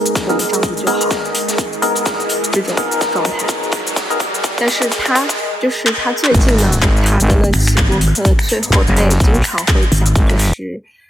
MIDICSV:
0, 0, Header, 1, 7, 480
1, 0, Start_track
1, 0, Key_signature, 5, "minor"
1, 0, Tempo, 476190
1, 637, Time_signature, 4, 2, 24, 8
1, 10620, End_track
2, 0, Start_track
2, 0, Title_t, "Analog synth pad"
2, 0, Program_c, 0, 89
2, 0, Note_on_c, 0, 56, 77
2, 0, Note_on_c, 0, 68, 76
2, 0, Note_on_c, 0, 70, 73
2, 0, Note_on_c, 0, 75, 92
2, 6355, Note_off_c, 0, 56, 0
2, 6356, Note_off_c, 0, 68, 0
2, 6356, Note_off_c, 0, 70, 0
2, 6384, Note_off_c, 0, 75, 0
2, 6395, Note_on_c, 0, 56, 84
2, 6395, Note_on_c, 0, 68, 81
2, 6395, Note_on_c, 0, 70, 81
2, 6396, Note_on_c, 0, 71, 93
2, 10620, Note_off_c, 0, 56, 0
2, 10620, Note_off_c, 0, 68, 0
2, 10620, Note_off_c, 0, 70, 0
2, 10620, Note_off_c, 0, 71, 0
2, 10620, End_track
3, 0, Start_track
3, 0, Title_t, "Synth stab"
3, 0, Program_c, 1, 62
3, 0, Note_on_c, 1, 59, 86
3, 0, Note_on_c, 1, 63, 82
3, 0, Note_on_c, 1, 68, 77
3, 0, Note_on_c, 1, 70, 94
3, 262, Note_off_c, 1, 59, 0
3, 262, Note_off_c, 1, 63, 0
3, 262, Note_off_c, 1, 68, 0
3, 262, Note_off_c, 1, 70, 0
3, 295, Note_on_c, 1, 59, 89
3, 295, Note_on_c, 1, 63, 82
3, 295, Note_on_c, 1, 68, 81
3, 295, Note_on_c, 1, 70, 102
3, 370, Note_off_c, 1, 59, 0
3, 370, Note_off_c, 1, 63, 0
3, 370, Note_off_c, 1, 68, 0
3, 370, Note_off_c, 1, 70, 0
3, 875, Note_on_c, 1, 59, 92
3, 875, Note_on_c, 1, 63, 80
3, 876, Note_on_c, 1, 68, 85
3, 876, Note_on_c, 1, 70, 100
3, 1034, Note_off_c, 1, 59, 0
3, 1034, Note_off_c, 1, 63, 0
3, 1034, Note_off_c, 1, 68, 0
3, 1035, Note_off_c, 1, 70, 0
3, 1836, Note_on_c, 1, 59, 100
3, 1836, Note_on_c, 1, 63, 93
3, 1836, Note_on_c, 1, 68, 91
3, 1836, Note_on_c, 1, 70, 105
3, 1940, Note_off_c, 1, 59, 0
3, 1940, Note_off_c, 1, 63, 0
3, 1940, Note_off_c, 1, 68, 0
3, 1940, Note_off_c, 1, 70, 0
3, 2795, Note_on_c, 1, 63, 81
3, 2795, Note_on_c, 1, 70, 102
3, 2796, Note_on_c, 1, 59, 85
3, 2796, Note_on_c, 1, 68, 81
3, 4102, Note_off_c, 1, 59, 0
3, 4102, Note_off_c, 1, 63, 0
3, 4102, Note_off_c, 1, 70, 0
3, 4103, Note_off_c, 1, 68, 0
3, 4136, Note_on_c, 1, 59, 93
3, 4136, Note_on_c, 1, 63, 82
3, 4136, Note_on_c, 1, 68, 83
3, 4136, Note_on_c, 1, 70, 105
3, 4210, Note_off_c, 1, 59, 0
3, 4210, Note_off_c, 1, 68, 0
3, 4210, Note_off_c, 1, 70, 0
3, 4211, Note_off_c, 1, 63, 0
3, 10620, End_track
4, 0, Start_track
4, 0, Title_t, "FM bass"
4, 0, Program_c, 2, 39
4, 6396, Note_on_c, 2, 32, 96
4, 6860, Note_off_c, 2, 32, 0
4, 6876, Note_on_c, 2, 32, 98
4, 7234, Note_off_c, 2, 32, 0
4, 7256, Note_on_c, 2, 32, 95
4, 7474, Note_off_c, 2, 32, 0
4, 8936, Note_on_c, 2, 30, 99
4, 9260, Note_off_c, 2, 30, 0
4, 9276, Note_on_c, 2, 35, 99
4, 9500, Note_off_c, 2, 35, 0
4, 10236, Note_on_c, 2, 32, 93
4, 10620, Note_off_c, 2, 32, 0
4, 10620, End_track
5, 0, Start_track
5, 0, Title_t, "Wobble bass"
5, 0, Program_c, 3, 39
5, 7496, Note_on_c, 3, 30, 100
5, 7580, Note_off_c, 3, 30, 0
5, 7595, Note_on_c, 3, 32, 94
5, 7954, Note_off_c, 3, 32, 0
5, 7976, Note_on_c, 3, 32, 100
5, 8194, Note_off_c, 3, 32, 0
5, 9995, Note_on_c, 3, 32, 99
5, 10220, Note_off_c, 3, 32, 0
5, 10620, End_track
6, 0, Start_track
6, 0, Title_t, "Riser"
6, 0, Program_c, 4, 103
6, 0, Note_on_c, 4, 60, 76
6, 5437, Note_off_c, 4, 60, 0
6, 10620, End_track
7, 0, Start_track
7, 0, Title_t, "Drums"
7, 56, Note_on_c, 9, 42, 34
7, 60, Note_on_c, 9, 82, 68
7, 154, Note_on_c, 9, 38, 112
7, 156, Note_off_c, 9, 42, 0
7, 156, Note_on_c, 9, 36, 96
7, 156, Note_on_c, 9, 42, 77
7, 161, Note_off_c, 9, 82, 0
7, 161, Note_on_c, 9, 82, 56
7, 165, Note_off_c, 9, 42, 0
7, 165, Note_on_c, 9, 42, 91
7, 255, Note_off_c, 9, 38, 0
7, 256, Note_off_c, 9, 36, 0
7, 262, Note_off_c, 9, 82, 0
7, 266, Note_off_c, 9, 42, 0
7, 296, Note_on_c, 9, 42, 36
7, 301, Note_on_c, 9, 82, 33
7, 396, Note_on_c, 9, 46, 105
7, 397, Note_off_c, 9, 42, 0
7, 399, Note_on_c, 9, 42, 65
7, 401, Note_off_c, 9, 82, 0
7, 496, Note_off_c, 9, 46, 0
7, 500, Note_off_c, 9, 42, 0
7, 536, Note_on_c, 9, 42, 35
7, 541, Note_on_c, 9, 82, 67
7, 634, Note_off_c, 9, 42, 0
7, 634, Note_on_c, 9, 42, 84
7, 636, Note_off_c, 9, 42, 0
7, 636, Note_on_c, 9, 36, 98
7, 636, Note_on_c, 9, 42, 73
7, 640, Note_off_c, 9, 82, 0
7, 640, Note_on_c, 9, 82, 57
7, 736, Note_off_c, 9, 36, 0
7, 737, Note_off_c, 9, 42, 0
7, 741, Note_off_c, 9, 82, 0
7, 776, Note_on_c, 9, 42, 35
7, 781, Note_on_c, 9, 82, 33
7, 874, Note_off_c, 9, 42, 0
7, 874, Note_on_c, 9, 42, 69
7, 876, Note_on_c, 9, 46, 98
7, 881, Note_off_c, 9, 82, 0
7, 975, Note_off_c, 9, 42, 0
7, 977, Note_off_c, 9, 46, 0
7, 1016, Note_on_c, 9, 42, 51
7, 1021, Note_on_c, 9, 82, 70
7, 1116, Note_on_c, 9, 36, 96
7, 1116, Note_on_c, 9, 38, 114
7, 1117, Note_off_c, 9, 42, 0
7, 1117, Note_on_c, 9, 42, 74
7, 1121, Note_off_c, 9, 82, 0
7, 1121, Note_on_c, 9, 82, 56
7, 1216, Note_off_c, 9, 38, 0
7, 1217, Note_off_c, 9, 36, 0
7, 1217, Note_off_c, 9, 42, 0
7, 1222, Note_off_c, 9, 82, 0
7, 1261, Note_on_c, 9, 82, 35
7, 1357, Note_on_c, 9, 42, 73
7, 1357, Note_on_c, 9, 46, 104
7, 1362, Note_off_c, 9, 82, 0
7, 1458, Note_off_c, 9, 42, 0
7, 1458, Note_off_c, 9, 46, 0
7, 1494, Note_on_c, 9, 38, 43
7, 1497, Note_on_c, 9, 42, 53
7, 1501, Note_on_c, 9, 82, 72
7, 1595, Note_off_c, 9, 38, 0
7, 1596, Note_on_c, 9, 36, 101
7, 1597, Note_off_c, 9, 42, 0
7, 1597, Note_on_c, 9, 42, 76
7, 1598, Note_off_c, 9, 42, 0
7, 1598, Note_on_c, 9, 42, 94
7, 1601, Note_off_c, 9, 82, 0
7, 1601, Note_on_c, 9, 82, 56
7, 1696, Note_off_c, 9, 36, 0
7, 1699, Note_off_c, 9, 42, 0
7, 1702, Note_off_c, 9, 82, 0
7, 1742, Note_on_c, 9, 82, 35
7, 1838, Note_on_c, 9, 42, 65
7, 1838, Note_on_c, 9, 46, 100
7, 1843, Note_off_c, 9, 82, 0
7, 1938, Note_off_c, 9, 42, 0
7, 1939, Note_off_c, 9, 46, 0
7, 1970, Note_on_c, 9, 42, 46
7, 1977, Note_off_c, 9, 42, 0
7, 1977, Note_on_c, 9, 42, 35
7, 1982, Note_on_c, 9, 82, 73
7, 2071, Note_off_c, 9, 42, 0
7, 2071, Note_on_c, 9, 42, 92
7, 2075, Note_on_c, 9, 38, 116
7, 2076, Note_on_c, 9, 36, 101
7, 2077, Note_off_c, 9, 42, 0
7, 2077, Note_on_c, 9, 42, 81
7, 2082, Note_off_c, 9, 82, 0
7, 2082, Note_on_c, 9, 82, 56
7, 2176, Note_off_c, 9, 36, 0
7, 2176, Note_off_c, 9, 38, 0
7, 2178, Note_off_c, 9, 42, 0
7, 2182, Note_off_c, 9, 82, 0
7, 2217, Note_on_c, 9, 42, 36
7, 2221, Note_on_c, 9, 82, 36
7, 2311, Note_off_c, 9, 42, 0
7, 2311, Note_on_c, 9, 42, 69
7, 2317, Note_on_c, 9, 46, 100
7, 2322, Note_off_c, 9, 82, 0
7, 2411, Note_off_c, 9, 42, 0
7, 2418, Note_off_c, 9, 46, 0
7, 2457, Note_on_c, 9, 42, 37
7, 2462, Note_on_c, 9, 82, 70
7, 2548, Note_off_c, 9, 42, 0
7, 2548, Note_on_c, 9, 42, 85
7, 2556, Note_on_c, 9, 36, 100
7, 2557, Note_off_c, 9, 42, 0
7, 2557, Note_on_c, 9, 42, 81
7, 2562, Note_off_c, 9, 82, 0
7, 2562, Note_on_c, 9, 82, 61
7, 2656, Note_off_c, 9, 36, 0
7, 2658, Note_off_c, 9, 42, 0
7, 2662, Note_off_c, 9, 82, 0
7, 2697, Note_on_c, 9, 42, 38
7, 2698, Note_on_c, 9, 38, 39
7, 2701, Note_on_c, 9, 82, 35
7, 2796, Note_on_c, 9, 36, 101
7, 2797, Note_on_c, 9, 46, 102
7, 2798, Note_off_c, 9, 42, 0
7, 2799, Note_off_c, 9, 38, 0
7, 2801, Note_on_c, 9, 42, 63
7, 2802, Note_off_c, 9, 82, 0
7, 2896, Note_off_c, 9, 36, 0
7, 2898, Note_off_c, 9, 46, 0
7, 2902, Note_off_c, 9, 42, 0
7, 2937, Note_on_c, 9, 42, 54
7, 2942, Note_on_c, 9, 82, 71
7, 3033, Note_off_c, 9, 42, 0
7, 3033, Note_on_c, 9, 42, 88
7, 3036, Note_on_c, 9, 36, 97
7, 3036, Note_on_c, 9, 38, 107
7, 3037, Note_off_c, 9, 42, 0
7, 3037, Note_on_c, 9, 42, 78
7, 3042, Note_off_c, 9, 82, 0
7, 3042, Note_on_c, 9, 82, 57
7, 3136, Note_off_c, 9, 36, 0
7, 3137, Note_off_c, 9, 38, 0
7, 3138, Note_off_c, 9, 42, 0
7, 3142, Note_off_c, 9, 82, 0
7, 3182, Note_on_c, 9, 82, 35
7, 3273, Note_on_c, 9, 42, 74
7, 3276, Note_on_c, 9, 36, 103
7, 3277, Note_on_c, 9, 46, 104
7, 3283, Note_off_c, 9, 82, 0
7, 3374, Note_off_c, 9, 42, 0
7, 3377, Note_off_c, 9, 36, 0
7, 3378, Note_off_c, 9, 46, 0
7, 3417, Note_on_c, 9, 42, 56
7, 3421, Note_on_c, 9, 82, 74
7, 3509, Note_off_c, 9, 42, 0
7, 3509, Note_on_c, 9, 42, 88
7, 3516, Note_on_c, 9, 36, 101
7, 3517, Note_off_c, 9, 42, 0
7, 3517, Note_on_c, 9, 42, 82
7, 3522, Note_off_c, 9, 82, 0
7, 3522, Note_on_c, 9, 82, 59
7, 3616, Note_off_c, 9, 36, 0
7, 3618, Note_off_c, 9, 42, 0
7, 3622, Note_off_c, 9, 82, 0
7, 3661, Note_on_c, 9, 82, 35
7, 3746, Note_on_c, 9, 42, 71
7, 3756, Note_on_c, 9, 36, 107
7, 3757, Note_on_c, 9, 46, 94
7, 3762, Note_off_c, 9, 82, 0
7, 3847, Note_off_c, 9, 42, 0
7, 3856, Note_off_c, 9, 36, 0
7, 3858, Note_off_c, 9, 46, 0
7, 3897, Note_on_c, 9, 42, 39
7, 3902, Note_on_c, 9, 82, 71
7, 3995, Note_off_c, 9, 42, 0
7, 3995, Note_on_c, 9, 42, 80
7, 3996, Note_on_c, 9, 36, 106
7, 3997, Note_off_c, 9, 42, 0
7, 3997, Note_on_c, 9, 42, 84
7, 4000, Note_on_c, 9, 38, 125
7, 4002, Note_off_c, 9, 82, 0
7, 4002, Note_on_c, 9, 82, 61
7, 4096, Note_off_c, 9, 36, 0
7, 4098, Note_off_c, 9, 42, 0
7, 4101, Note_off_c, 9, 38, 0
7, 4103, Note_off_c, 9, 82, 0
7, 4137, Note_on_c, 9, 42, 39
7, 4142, Note_on_c, 9, 82, 37
7, 4230, Note_off_c, 9, 42, 0
7, 4230, Note_on_c, 9, 42, 70
7, 4236, Note_on_c, 9, 36, 109
7, 4237, Note_on_c, 9, 46, 101
7, 4242, Note_off_c, 9, 82, 0
7, 4331, Note_off_c, 9, 42, 0
7, 4336, Note_off_c, 9, 36, 0
7, 4338, Note_off_c, 9, 46, 0
7, 4377, Note_on_c, 9, 42, 38
7, 4381, Note_on_c, 9, 82, 69
7, 4471, Note_off_c, 9, 42, 0
7, 4471, Note_on_c, 9, 42, 94
7, 4476, Note_on_c, 9, 36, 105
7, 4477, Note_off_c, 9, 42, 0
7, 4477, Note_on_c, 9, 42, 83
7, 4481, Note_off_c, 9, 82, 0
7, 4481, Note_on_c, 9, 82, 56
7, 4577, Note_off_c, 9, 36, 0
7, 4578, Note_off_c, 9, 42, 0
7, 4582, Note_off_c, 9, 82, 0
7, 4616, Note_on_c, 9, 36, 94
7, 4617, Note_on_c, 9, 42, 39
7, 4621, Note_on_c, 9, 82, 34
7, 4716, Note_off_c, 9, 36, 0
7, 4716, Note_on_c, 9, 36, 100
7, 4717, Note_on_c, 9, 46, 101
7, 4718, Note_off_c, 9, 42, 0
7, 4719, Note_on_c, 9, 42, 72
7, 4722, Note_off_c, 9, 82, 0
7, 4816, Note_off_c, 9, 36, 0
7, 4818, Note_off_c, 9, 46, 0
7, 4820, Note_off_c, 9, 42, 0
7, 4855, Note_on_c, 9, 36, 92
7, 4857, Note_on_c, 9, 42, 56
7, 4861, Note_on_c, 9, 82, 69
7, 4955, Note_off_c, 9, 36, 0
7, 4955, Note_on_c, 9, 36, 100
7, 4957, Note_off_c, 9, 42, 0
7, 4957, Note_on_c, 9, 38, 118
7, 4957, Note_on_c, 9, 42, 95
7, 4961, Note_off_c, 9, 82, 0
7, 4961, Note_on_c, 9, 82, 55
7, 5056, Note_off_c, 9, 36, 0
7, 5058, Note_off_c, 9, 38, 0
7, 5058, Note_off_c, 9, 42, 0
7, 5062, Note_off_c, 9, 82, 0
7, 5095, Note_on_c, 9, 36, 93
7, 5096, Note_on_c, 9, 42, 39
7, 5101, Note_on_c, 9, 82, 36
7, 5195, Note_off_c, 9, 36, 0
7, 5195, Note_on_c, 9, 36, 108
7, 5196, Note_on_c, 9, 46, 104
7, 5197, Note_off_c, 9, 42, 0
7, 5199, Note_on_c, 9, 42, 74
7, 5202, Note_off_c, 9, 82, 0
7, 5296, Note_off_c, 9, 36, 0
7, 5297, Note_off_c, 9, 46, 0
7, 5300, Note_off_c, 9, 42, 0
7, 5327, Note_on_c, 9, 38, 43
7, 5335, Note_on_c, 9, 36, 93
7, 5336, Note_on_c, 9, 42, 58
7, 5341, Note_on_c, 9, 82, 69
7, 5427, Note_off_c, 9, 38, 0
7, 5436, Note_off_c, 9, 36, 0
7, 5437, Note_off_c, 9, 42, 0
7, 5442, Note_off_c, 9, 82, 0
7, 5916, Note_on_c, 9, 39, 114
7, 6017, Note_off_c, 9, 39, 0
7, 6297, Note_on_c, 9, 39, 86
7, 6393, Note_on_c, 9, 42, 89
7, 6396, Note_on_c, 9, 36, 118
7, 6397, Note_off_c, 9, 42, 0
7, 6397, Note_on_c, 9, 42, 68
7, 6397, Note_on_c, 9, 49, 102
7, 6398, Note_off_c, 9, 39, 0
7, 6401, Note_on_c, 9, 82, 55
7, 6497, Note_off_c, 9, 36, 0
7, 6498, Note_off_c, 9, 42, 0
7, 6498, Note_off_c, 9, 49, 0
7, 6502, Note_off_c, 9, 82, 0
7, 6537, Note_on_c, 9, 26, 65
7, 6537, Note_on_c, 9, 42, 39
7, 6538, Note_on_c, 9, 38, 37
7, 6541, Note_on_c, 9, 82, 33
7, 6636, Note_off_c, 9, 42, 0
7, 6636, Note_on_c, 9, 42, 72
7, 6637, Note_on_c, 9, 46, 104
7, 6638, Note_off_c, 9, 26, 0
7, 6639, Note_off_c, 9, 38, 0
7, 6642, Note_off_c, 9, 82, 0
7, 6737, Note_off_c, 9, 42, 0
7, 6737, Note_off_c, 9, 46, 0
7, 6776, Note_on_c, 9, 42, 55
7, 6781, Note_on_c, 9, 82, 65
7, 6876, Note_on_c, 9, 36, 101
7, 6877, Note_off_c, 9, 42, 0
7, 6877, Note_on_c, 9, 42, 69
7, 6878, Note_off_c, 9, 42, 0
7, 6878, Note_on_c, 9, 42, 82
7, 6880, Note_on_c, 9, 38, 109
7, 6880, Note_on_c, 9, 39, 117
7, 6881, Note_off_c, 9, 82, 0
7, 6881, Note_on_c, 9, 82, 54
7, 6976, Note_off_c, 9, 36, 0
7, 6979, Note_off_c, 9, 42, 0
7, 6980, Note_off_c, 9, 38, 0
7, 6981, Note_off_c, 9, 39, 0
7, 6982, Note_off_c, 9, 82, 0
7, 7021, Note_on_c, 9, 82, 34
7, 7116, Note_on_c, 9, 46, 108
7, 7121, Note_on_c, 9, 42, 66
7, 7122, Note_off_c, 9, 82, 0
7, 7217, Note_off_c, 9, 46, 0
7, 7222, Note_off_c, 9, 42, 0
7, 7256, Note_on_c, 9, 42, 58
7, 7261, Note_on_c, 9, 82, 72
7, 7356, Note_off_c, 9, 42, 0
7, 7356, Note_on_c, 9, 36, 121
7, 7356, Note_on_c, 9, 42, 91
7, 7357, Note_off_c, 9, 42, 0
7, 7357, Note_on_c, 9, 42, 65
7, 7361, Note_off_c, 9, 82, 0
7, 7361, Note_on_c, 9, 82, 53
7, 7457, Note_off_c, 9, 36, 0
7, 7458, Note_off_c, 9, 42, 0
7, 7462, Note_off_c, 9, 82, 0
7, 7496, Note_on_c, 9, 42, 38
7, 7501, Note_on_c, 9, 82, 33
7, 7587, Note_off_c, 9, 42, 0
7, 7587, Note_on_c, 9, 42, 64
7, 7596, Note_on_c, 9, 26, 58
7, 7596, Note_on_c, 9, 46, 105
7, 7602, Note_off_c, 9, 82, 0
7, 7688, Note_off_c, 9, 42, 0
7, 7697, Note_off_c, 9, 26, 0
7, 7697, Note_off_c, 9, 46, 0
7, 7736, Note_on_c, 9, 26, 61
7, 7736, Note_on_c, 9, 42, 55
7, 7741, Note_on_c, 9, 82, 67
7, 7832, Note_off_c, 9, 42, 0
7, 7832, Note_on_c, 9, 42, 83
7, 7836, Note_off_c, 9, 42, 0
7, 7836, Note_on_c, 9, 36, 104
7, 7836, Note_on_c, 9, 42, 69
7, 7837, Note_off_c, 9, 26, 0
7, 7838, Note_on_c, 9, 38, 110
7, 7840, Note_on_c, 9, 39, 122
7, 7841, Note_off_c, 9, 82, 0
7, 7841, Note_on_c, 9, 82, 57
7, 7937, Note_off_c, 9, 36, 0
7, 7937, Note_off_c, 9, 42, 0
7, 7938, Note_off_c, 9, 38, 0
7, 7941, Note_off_c, 9, 39, 0
7, 7942, Note_off_c, 9, 82, 0
7, 7981, Note_on_c, 9, 82, 35
7, 8074, Note_on_c, 9, 42, 66
7, 8076, Note_on_c, 9, 46, 100
7, 8081, Note_off_c, 9, 82, 0
7, 8175, Note_off_c, 9, 42, 0
7, 8177, Note_off_c, 9, 46, 0
7, 8216, Note_on_c, 9, 42, 55
7, 8221, Note_on_c, 9, 82, 67
7, 8316, Note_off_c, 9, 42, 0
7, 8316, Note_on_c, 9, 36, 120
7, 8316, Note_on_c, 9, 42, 67
7, 8321, Note_off_c, 9, 82, 0
7, 8321, Note_on_c, 9, 82, 54
7, 8327, Note_off_c, 9, 42, 0
7, 8327, Note_on_c, 9, 42, 95
7, 8417, Note_off_c, 9, 36, 0
7, 8422, Note_off_c, 9, 82, 0
7, 8428, Note_off_c, 9, 42, 0
7, 8456, Note_on_c, 9, 26, 64
7, 8456, Note_on_c, 9, 42, 38
7, 8461, Note_on_c, 9, 82, 32
7, 8553, Note_off_c, 9, 42, 0
7, 8553, Note_on_c, 9, 42, 76
7, 8556, Note_on_c, 9, 46, 112
7, 8557, Note_off_c, 9, 26, 0
7, 8562, Note_off_c, 9, 82, 0
7, 8654, Note_off_c, 9, 42, 0
7, 8657, Note_off_c, 9, 46, 0
7, 8697, Note_on_c, 9, 42, 53
7, 8701, Note_on_c, 9, 82, 63
7, 8794, Note_on_c, 9, 38, 106
7, 8796, Note_on_c, 9, 36, 105
7, 8798, Note_off_c, 9, 42, 0
7, 8798, Note_on_c, 9, 42, 66
7, 8799, Note_off_c, 9, 42, 0
7, 8799, Note_on_c, 9, 42, 84
7, 8801, Note_on_c, 9, 39, 123
7, 8802, Note_off_c, 9, 82, 0
7, 8802, Note_on_c, 9, 82, 54
7, 8895, Note_off_c, 9, 38, 0
7, 8897, Note_off_c, 9, 36, 0
7, 8900, Note_off_c, 9, 42, 0
7, 8902, Note_off_c, 9, 39, 0
7, 8903, Note_off_c, 9, 82, 0
7, 8942, Note_on_c, 9, 82, 34
7, 9037, Note_on_c, 9, 46, 113
7, 9042, Note_off_c, 9, 82, 0
7, 9042, Note_on_c, 9, 42, 67
7, 9137, Note_off_c, 9, 46, 0
7, 9143, Note_off_c, 9, 42, 0
7, 9171, Note_on_c, 9, 38, 49
7, 9176, Note_on_c, 9, 42, 56
7, 9181, Note_on_c, 9, 82, 69
7, 9272, Note_off_c, 9, 38, 0
7, 9275, Note_off_c, 9, 42, 0
7, 9275, Note_on_c, 9, 42, 85
7, 9276, Note_on_c, 9, 36, 125
7, 9277, Note_off_c, 9, 42, 0
7, 9277, Note_on_c, 9, 42, 66
7, 9281, Note_off_c, 9, 82, 0
7, 9281, Note_on_c, 9, 82, 51
7, 9377, Note_off_c, 9, 36, 0
7, 9378, Note_off_c, 9, 42, 0
7, 9382, Note_off_c, 9, 82, 0
7, 9417, Note_on_c, 9, 42, 39
7, 9421, Note_on_c, 9, 82, 32
7, 9512, Note_off_c, 9, 42, 0
7, 9512, Note_on_c, 9, 42, 69
7, 9517, Note_on_c, 9, 26, 59
7, 9517, Note_on_c, 9, 46, 110
7, 9522, Note_off_c, 9, 82, 0
7, 9613, Note_off_c, 9, 42, 0
7, 9618, Note_off_c, 9, 26, 0
7, 9618, Note_off_c, 9, 46, 0
7, 9654, Note_on_c, 9, 42, 48
7, 9657, Note_off_c, 9, 42, 0
7, 9657, Note_on_c, 9, 26, 65
7, 9657, Note_on_c, 9, 42, 54
7, 9661, Note_on_c, 9, 82, 63
7, 9756, Note_on_c, 9, 36, 111
7, 9757, Note_off_c, 9, 42, 0
7, 9757, Note_on_c, 9, 42, 67
7, 9758, Note_off_c, 9, 26, 0
7, 9761, Note_on_c, 9, 38, 114
7, 9761, Note_on_c, 9, 39, 126
7, 9762, Note_off_c, 9, 42, 0
7, 9762, Note_off_c, 9, 82, 0
7, 9762, Note_on_c, 9, 42, 82
7, 9762, Note_on_c, 9, 82, 54
7, 9857, Note_off_c, 9, 36, 0
7, 9862, Note_off_c, 9, 38, 0
7, 9862, Note_off_c, 9, 39, 0
7, 9863, Note_off_c, 9, 42, 0
7, 9863, Note_off_c, 9, 82, 0
7, 9901, Note_on_c, 9, 82, 32
7, 9997, Note_on_c, 9, 42, 61
7, 9997, Note_on_c, 9, 46, 111
7, 10002, Note_off_c, 9, 82, 0
7, 10098, Note_off_c, 9, 42, 0
7, 10098, Note_off_c, 9, 46, 0
7, 10137, Note_on_c, 9, 42, 57
7, 10142, Note_on_c, 9, 82, 67
7, 10236, Note_on_c, 9, 36, 122
7, 10237, Note_off_c, 9, 42, 0
7, 10237, Note_on_c, 9, 42, 64
7, 10239, Note_off_c, 9, 42, 0
7, 10239, Note_on_c, 9, 42, 79
7, 10241, Note_off_c, 9, 82, 0
7, 10241, Note_on_c, 9, 82, 52
7, 10337, Note_off_c, 9, 36, 0
7, 10340, Note_off_c, 9, 42, 0
7, 10342, Note_off_c, 9, 82, 0
7, 10368, Note_on_c, 9, 38, 38
7, 10377, Note_on_c, 9, 26, 67
7, 10377, Note_on_c, 9, 42, 37
7, 10382, Note_on_c, 9, 82, 31
7, 10469, Note_off_c, 9, 38, 0
7, 10474, Note_off_c, 9, 42, 0
7, 10474, Note_on_c, 9, 42, 75
7, 10477, Note_on_c, 9, 46, 109
7, 10478, Note_off_c, 9, 26, 0
7, 10482, Note_off_c, 9, 82, 0
7, 10575, Note_off_c, 9, 42, 0
7, 10577, Note_off_c, 9, 46, 0
7, 10620, End_track
0, 0, End_of_file